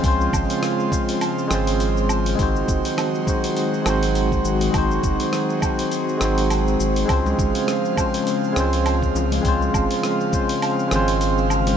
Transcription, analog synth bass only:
X:1
M:4/4
L:1/8
Q:"Swing 16ths" 1/4=102
K:Db
V:1 name="Analog synth bass" clef=bass
D,, A,,, z3 A,,,3 | A,,, G,,, z3 A,,,2 A,,, | A,,, G,,, z3 A,,,2 A,,, | D,, A,,, z3 D,,2 D,, |
D,, A,,, z3 A,,,3 |]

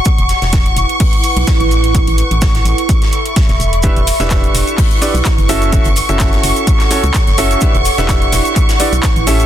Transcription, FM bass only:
X:1
M:4/4
L:1/16
Q:"Swing 16ths" 1/4=127
K:Edor
V:1 name="FM bass" clef=bass
z E,,, z E,,,3 E,,, z4 B,,, z A,,,3- | A,,, A,,, z A,,,3 A,,, z6 E,,, E,,,2- | E,,, E,,, z E,,,3 E,,, z4 B,,, z F,,,3- | F,,, F,,, z F,,,3 F,,, z4 C,, z F,,,3 |
z E,,, z E,,,3 E,,, z4 B,,, z A,,,3 |]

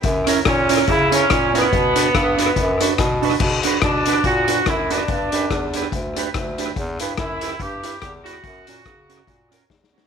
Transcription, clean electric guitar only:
X:1
M:4/4
L:1/8
Q:"Swing" 1/4=143
K:Bm
V:1 name="Clean electric guitar"
z [CE^A] z [CEA] z [CEA] z [CEA] | z [DFB] z [DFB] z [DFB] z [DFB] | z [DFB] z [DFB] z [DFB] z [DFB] | z [DGB] z [DGB] z [DGB] z [DGB] |
z [EGB] z [EGB] z [EGB] z [EGB] | z [CF^A] z [CFA] z [CFA] z [CFA] |]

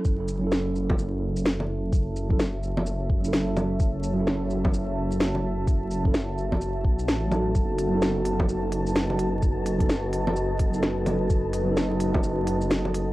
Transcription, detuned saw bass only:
X:1
M:4/4
L:1/8
Q:"Swing 16ths" 1/4=128
K:F#dor
V:1 name="Detuned saw bass" clef=bass
F,,,8 | F,,,8 | F,,,8 | F,,,4- F,,, B,,, A,,,2 |
F,,,8 | F,,,8 | F,,,8 |]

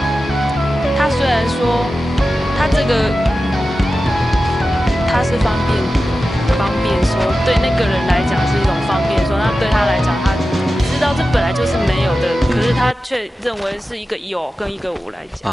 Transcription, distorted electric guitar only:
X:1
M:4/4
L:1/8
Q:1/4=111
K:E
V:1 name="Distorted electric guitar" clef=bass
[C,E,G,CE]3 [C,E,G,CE] [E,,B,,E,G,B,G]4 | [F,,C,F,A,CF]4 [F,,C,F,A,CF]3 [E,,B,,E,G,B,E]- | [E,,B,,E,G,B,E]3 [E,,B,,E,G,B,E]4 [A,,E,A,=CE]- | [A,,E,A,=CE]3 [E,,B,,E,G,B,E]4 [^C,E,G,^CE]- |
[C,E,G,CE]3 [C,E,G,CE] [B,,F,B,DF]4 | [E,,B,,E,] [E,,B,,] [E,,B,,] [E,,B,,E,] [E,,B,,] [E,,B,,E,] [E,,B,,] [E,,B,,] |]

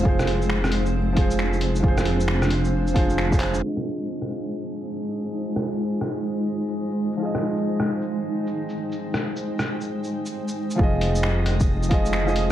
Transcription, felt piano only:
X:1
M:4/4
L:1/16
Q:"Swing 16ths" 1/4=134
K:Fdor
V:1 name="Felt piano"
[F,FAc]8- [F,FAc]2 [F,FAc]6 | [F,FAc]8- [F,FAc]2 [F,FAc]3 [F,FAc]3 | [F,FA]16- | [F,FA]16 |
[F,FAe]16- | [F,FAe]16 | [F,FAe]8- [F,FAe]2 [F,FAe]3 [F,FAe]3 |]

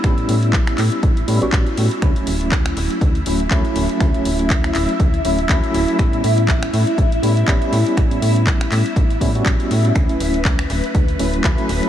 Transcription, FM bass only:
X:1
M:4/4
L:1/16
Q:"Swing 16ths" 1/4=121
K:D
V:1 name="FM bass" clef=bass
A,,, A,, A,,2 A,,,2 A,, z A,,,2 A,, A,,, A,,, z A,, z | D,, D,,, D,,,2 D,,2 D,,, z D,,2 D,,,2 D,, z D,,, z | D,, D,,, D,,,2 D,,2 D,,, z D,,2 D,,,2 D,, z D,,, z | A,,, A,, A,,2 A,,,2 A,, z A,,,2 A,,2 A,,, z A,, z |
A,,, A,, A,,2 A,,,2 A,, z A,,,2 A,,2 A,,, z A,,2 | D,, D,,, D,,,2 D,,2 D,,, z D,,2 D,,,2 D,, z D,,, z |]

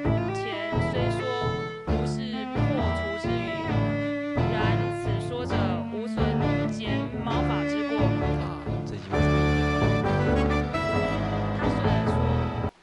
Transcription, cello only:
X:1
M:4/4
L:1/16
Q:1/4=132
K:Dm
V:1 name="Cello"
E F G2 E4 F2 A4 z2 | A,4 C2 D2 E4 F2 E2 | D6 F8 z2 | B,4 A,2 B,2 D2 A,2 ^C2 A,2 |
D12 z4 | [K:D] D8 (3G,2 B,2 C2 D2 E2- | E2 z12 z2 |]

